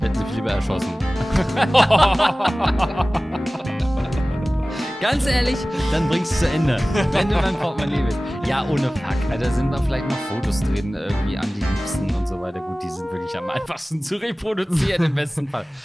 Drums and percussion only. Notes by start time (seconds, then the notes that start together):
0.01 kick, snare
0.14 closed hi-hat
0.49 kick, closed hi-hat
0.82 snare, closed hi-hat
1.00 kick, closed hi-hat
1.16 snare, open hi-hat
1.49 closed hi-hat
1.68 snare
1.82 closed hi-hat
2.00 kick, snare, closed hi-hat
2.15 snare, closed hi-hat
2.48 closed hi-hat
2.66 kick
2.79 closed hi-hat
2.99 kick
3.15 closed hi-hat
3.46 snare, closed hi-hat
3.65 closed hi-hat
3.80 kick, open hi-hat
3.98 snare
4.12 kick, closed hi-hat
4.46 kick, closed hi-hat
4.79 snare, closed hi-hat
5.12 kick, snare, closed hi-hat
5.31 kick, snare
5.46 closed hi-hat
5.79 kick, closed hi-hat
6.13 snare, closed hi-hat
6.30 kick, closed hi-hat
6.45 snare, open hi-hat
6.78 closed hi-hat
6.98 snare
7.12 closed hi-hat
7.30 kick, snare
7.46 snare, closed hi-hat
7.78 closed hi-hat
7.96 kick
8.11 closed hi-hat
8.45 closed hi-hat
8.77 snare, closed hi-hat
8.96 closed hi-hat
9.10 kick, open hi-hat
9.29 snare
9.44 kick, closed hi-hat
9.77 kick, closed hi-hat
10.10 snare, closed hi-hat
10.43 kick, snare, closed hi-hat
10.62 kick, snare
10.76 closed hi-hat
11.10 kick, closed hi-hat
11.43 snare, closed hi-hat
11.61 kick, closed hi-hat
11.76 snare, open hi-hat
12.09 kick, snare